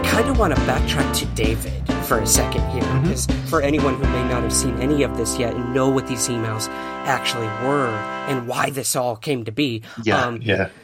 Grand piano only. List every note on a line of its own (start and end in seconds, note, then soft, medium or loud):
0.00 0.35 C4 loud
0.00 0.36 D4 medium
0.00 0.36 F4 medium
0.00 0.36 A4 medium
0.00 0.39 C5 loud
0.14 0.34 A5 medium
0.34 0.76 D5 medium
0.55 1.18 A#2 medium
0.55 1.16 A#3 medium
0.55 1.16 D4 medium
0.55 1.16 F4 medium
0.55 1.16 A4 loud
2.11 2.27 A#3 medium
2.11 2.27 D4 medium
2.11 2.27 F4 medium
2.11 2.28 A4 loud
2.34 3.01 C3 medium
2.34 2.98 C4 medium
2.34 2.99 E4 medium
2.34 2.99 G4 medium
2.34 2.99 A4 loud
3.53 3.77 D5 medium
3.79 4.03 C5 medium
4.00 8.37 C2 medium
4.00 8.33 C4 medium
4.00 8.36 E4 medium
4.04 8.38 G4 medium
4.04 8.41 C5 medium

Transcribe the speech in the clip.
kind of want to backtrack to David for a second here mm-hmm. because for anyone who may not have seen any of this yet and know what these emails actually were and why this all came to be. Yeah. Um, yeah.